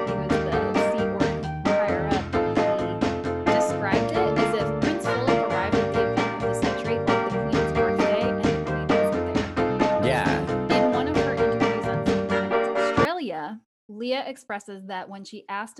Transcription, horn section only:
5.05 5.13 F3 medium
5.05 5.12 D4 medium
5.05 5.13 A#4 loud
5.50 5.64 F3 medium
5.50 5.64 D4 medium
5.50 5.64 A#4 loud
12.30 12.37 G3 medium
12.30 12.37 D4 medium
12.30 12.37 A#4 loud
12.75 12.90 G3 medium
12.75 12.90 D4 medium
12.75 12.89 A#4 medium
12.97 13.05 D4 loud
12.97 13.05 D5 loud

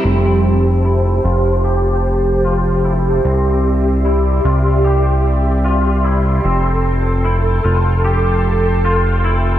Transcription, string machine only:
0.05 6.41 G4 medium
0.05 3.21 C5 medium
0.05 3.21 G5 medium
0.05 3.21 A5 medium
3.25 6.42 D5 medium
3.25 6.41 E5 medium
3.25 9.59 C6 medium
6.44 9.59 A4 medium
6.44 9.59 G5 medium
6.44 9.59 A5 medium

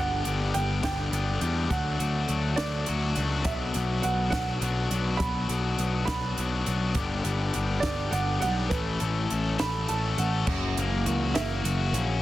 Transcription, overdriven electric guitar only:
0.00 0.55 G2 medium
0.00 0.55 D3 medium
0.00 0.28 G3 medium
0.00 0.26 B3 medium
0.00 0.27 D4 medium
0.00 0.25 G4 medium
0.26 0.83 G3 medium
0.26 0.83 B3 medium
0.26 0.83 D4 medium
0.26 0.82 G4 medium
0.83 1.43 G2 medium
0.83 1.43 D3 medium
0.83 1.10 G3 medium
0.83 1.12 B3 medium
0.83 1.13 D4 medium
0.83 1.13 G4 medium
1.12 1.43 G3 medium
1.12 1.42 B3 medium
1.12 1.42 D4 medium
1.12 1.40 G4 medium
1.41 1.70 G3 medium
1.41 1.70 B3 medium
1.41 1.73 D4 medium
1.41 1.69 G4 medium
1.70 2.29 D3 medium
1.70 2.59 F#3 medium
1.70 2.01 A3 medium
1.70 2.01 D4 medium
1.70 1.99 F#4 medium
2.00 2.58 A3 medium
2.00 2.58 D4 medium
2.00 2.57 F#4 medium
2.57 3.18 D3 medium
2.57 2.86 F#3 medium
2.57 2.86 A3 medium
2.57 2.88 D4 medium
2.57 2.88 F#4 medium
2.86 3.45 F#3 medium
2.86 3.17 A3 medium
2.86 3.17 D4 medium
2.86 3.15 F#4 medium
3.15 3.45 A3 soft
3.15 3.46 D4 medium
3.15 3.47 F#4 medium
3.44 4.35 B2 medium
3.44 4.34 F#3 medium
3.44 3.76 B3 medium
3.44 3.75 D4 medium
3.44 3.74 F#4 medium
3.74 4.33 B3 soft
3.74 4.32 D4 medium
3.74 4.31 F#4 medium
4.32 4.93 B2 medium
4.32 4.61 F#3 medium
4.32 4.62 B3 medium
4.32 4.63 D4 medium
4.32 4.64 F#4 medium
4.61 5.20 F#3 medium
4.61 4.93 B3 medium
4.61 4.92 D4 medium
4.61 4.90 F#4 medium
4.91 5.21 B3 medium
4.91 5.21 D4 medium
4.91 5.22 F#4 medium
5.19 5.78 B2 medium
5.19 6.10 F#3 medium
5.19 5.52 B3 medium
5.19 5.50 D4 medium
5.19 5.48 F#4 medium
5.49 6.09 B3 medium
5.49 6.07 D4 medium
5.49 6.07 F#4 medium
6.08 6.68 B2 medium
6.08 6.37 F#3 medium
6.08 6.39 B3 medium
6.08 6.39 D4 medium
6.08 6.40 F#4 medium
6.38 6.94 F#3 medium
6.38 6.69 B3 medium
6.38 6.67 D4 medium
6.38 6.65 F#4 medium
6.66 6.95 B3 medium
6.66 6.95 D4 medium
6.66 6.94 F#4 medium
6.94 7.54 G2 medium
6.94 7.54 D3 medium
6.94 7.25 G3 medium
6.94 7.25 B3 medium
6.94 7.23 D4 medium
6.94 7.21 G4 medium
7.23 7.83 G3 medium
7.23 7.82 B3 medium
7.23 7.82 D4 medium
7.23 7.81 G4 medium
7.82 8.43 G2 medium
7.82 8.43 D3 medium
7.82 8.11 G3 medium
7.82 8.12 B3 medium
7.82 8.13 D4 medium
7.82 8.14 G4 medium
8.12 8.43 G3 medium
8.12 8.42 B3 medium
8.12 8.42 D4 medium
8.12 8.40 G4 medium
8.41 8.71 G3 medium
8.41 8.70 B3 medium
8.41 8.70 D4 medium
8.41 8.69 G4 medium
8.70 9.29 A2 medium
8.70 9.30 E3 medium
8.70 9.03 A3 medium
8.70 9.01 C#4 medium
8.70 8.99 A4 medium
9.01 9.59 A3 soft
9.01 9.58 C#4 medium
9.01 9.57 A4 medium
9.58 10.19 A2 medium
9.58 9.87 E3 medium
9.58 9.88 A3 medium
9.58 9.89 C#4 medium
9.58 9.90 A4 medium
9.88 10.45 E3 medium
9.88 10.20 A3 medium
9.88 10.19 C#4 medium
9.88 10.17 A4 medium
10.19 10.47 A3 soft
10.19 10.46 C#4 medium
10.19 10.46 A4 medium
10.48 11.94 F#2 medium
10.79 11.33 A#3 medium
11.06 11.64 F#4 medium
11.35 12.21 A#3 medium
11.65 12.21 F#4 medium
11.93 12.21 C#4 medium

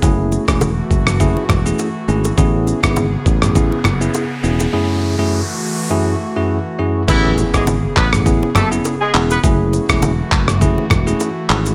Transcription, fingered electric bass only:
0.02 0.37 F#1 loud
0.48 0.80 E1 medium
0.91 1.35 F#1 medium
1.50 1.72 E1 medium
2.08 2.30 G#1 loud
2.38 2.72 A1 loud
2.83 3.15 G#1 medium
3.26 3.70 A1 loud
3.85 4.07 F#1 medium
4.44 4.66 E1 medium
7.08 7.42 A1 loud
7.54 7.86 G#1 medium
7.97 8.41 A1 medium
8.55 8.77 F#1 medium
9.14 9.36 E1 medium
9.44 9.78 F#1 loud
9.89 10.21 E1 medium
10.32 10.76 F#1 medium
10.91 11.13 E1 medium
11.50 11.72 G#1 loud

